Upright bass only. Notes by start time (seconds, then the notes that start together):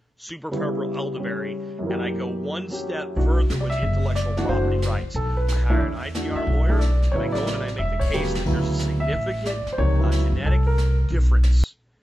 3.16 B1
3.50 C2
3.83 F#1
4.48 F#1
5.02 muted upright bass stroke
5.14 B1
5.80 E2
6.35 muted upright bass stroke
6.47 B1
7.13 A1
7.79 E1
8.46 D2
9.12 A1
9.66 muted upright bass stroke
9.78 C#2
10.32 G2
10.44 C2
11.10 B1